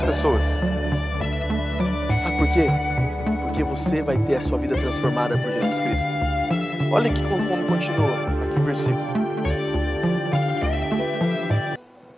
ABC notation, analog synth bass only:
X:1
M:4/4
L:1/16
Q:1/4=102
K:Dmix
V:1 name="Analog synth bass" clef=bass
D,,2 D,,2 F, z D,2 D,,2 A,2 F, z A,,2 | D,,2 D,2 C,2 A,2 D,,2 F,2 A,,2 D,,2 | [K:Dm] D,,2 D,2 C,2 A,2 D,,2 D,,2 F, z D,2 | D,,2 A,2 F, z A,,2 D,,2 D,2 C,2 A,2 |
D,,2 D,,2 F, z D,2 D,,2 A,2 F, z A,,2 |]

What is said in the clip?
pessoas. Sabe por quê? Porque você vai ter a sua vida transformada por Jesus Cristo. Olha aqui como continua aqui o versículo.